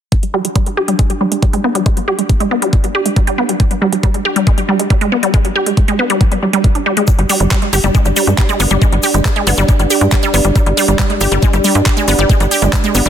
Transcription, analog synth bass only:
7.19 G1
7.40 G1
7.73 G1
7.84 G1
8.06 G1
8.27 G2
8.60 G1
8.71 G1
8.92 G1
9.14 G1
9.47 G1
9.58 G1
9.79 G1
10.01 G2
10.34 G1
10.45 G1
10.66 G1
10.88 G1
11.21 G1
11.32 G1
11.53 G1
11.75 G2
12.08 G1
12.19 G1
12.40 G1
12.62 G1
12.95 G1
13.06 G1

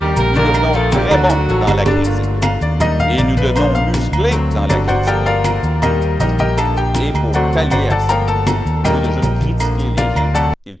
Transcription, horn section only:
Already playing: G3 G4
0.18 A#3 A#4
0.36 A#3 A#4
0.74 A3 A4
0.93 G3 G4
1.13 F#3 F#4

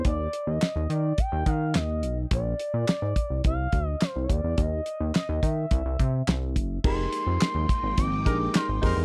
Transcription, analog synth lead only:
0.07 D5
0.49 D#5
0.91 D5
1.19 G5
1.48 F5
1.76 D#5
2.33 D5
3.46 F5
3.87 D#5
4.03 C5
4.24 C#5
4.31 D5
4.60 D#5
5.17 D#5
5.45 E5
6.86 C6
8.00 D6
8.56 C6
8.84 C6

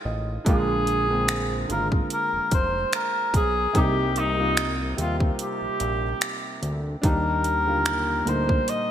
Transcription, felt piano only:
Already playing: D#3 G#3 C4 E4 F4 F5 G5
0.05 D#5
0.45 D3 G#3 A#3 F4
1.08 D3 G#3 A#3 C4
1.67 D3 G#3 A#3 F4
3.73 C3 G3 A#3 D#4
4.36 C3 G3 A#3 F4
4.96 C3 G3 A#3 C4
7.02 G3 A#3 D4 D#4
7.65 D3 G3 A#3 F4
8.25 A#2 G3 A#3 D#4

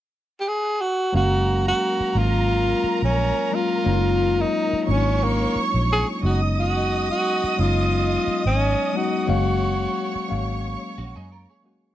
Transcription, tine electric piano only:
1.12 F#3 G#3 A#3 C#4 F5
2.15 F#3 G#3 A#3 C#4 F4
3.51 F#3 G#3 A#3 C#4 F4
3.84 F#3 G#3 A#3 C#4 D#4
3.93 F4
4.86 F#3 G#3 A#3 C#4 D4
4.96 D#4
6.21 F#3 G#3 B3 C#4 D#4
7.57 F#3 G#3 B3 C#4 D#4
8.93 F#3 G#3 B3 C#4 D#4
9.27 F#3 G#3 A#3 C#4 F5
10.28 F#3 G#3 A#3 C#4 F5
11.63 F#3 G#3 A#3 C#4 F#4

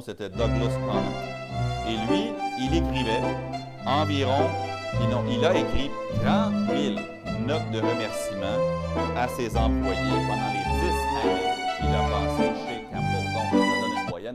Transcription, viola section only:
0.93 G3 C4
2.08 G3 D4
3.23 E3 C4
4.38 E3 C4
5.54 E3 C4
6.68 E3 B3
7.82 E3 C4
8.96 E3 C4
10.10 E3 E4
11.24 G3 C#4
12.38 A3 C4
13.52 G3 B3
14.09 G3 B3

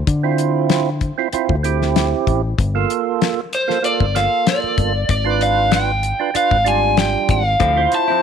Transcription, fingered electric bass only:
0.07 D3
1.33 muted fingered electric bass stroke
1.49 D2
2.27 A1
2.58 G1
4.00 G1
4.63 muted fingered electric bass stroke
4.78 G1
5.09 G#1
6.35 muted fingered electric bass stroke
6.51 G#1
7.29 G#1
7.60 D2

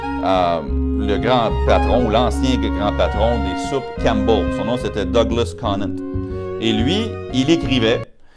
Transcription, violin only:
0.02 G#5
0.37 F#5
1.01 F5
1.36 A#5
1.41 G#5
1.48 A#5
1.68 G#5
1.99 F#5
2.68 C#5
3.01 F#5
3.33 F5
3.98 D#5
5.98 C5
6.31 C#5
6.64 F#5
6.98 D#5
7.30 F5

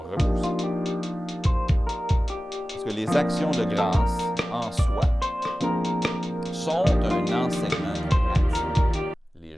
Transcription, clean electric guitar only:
Already playing: A#4
0.44 F4
0.64 G4
1.46 C5
1.87 A#4
2.30 G4
3.78 A4
3.96 A#4
4.79 D5
5.22 C5
5.64 A#4
7.11 F4
7.29 G4
8.12 C5
8.53 A#4
8.95 G4

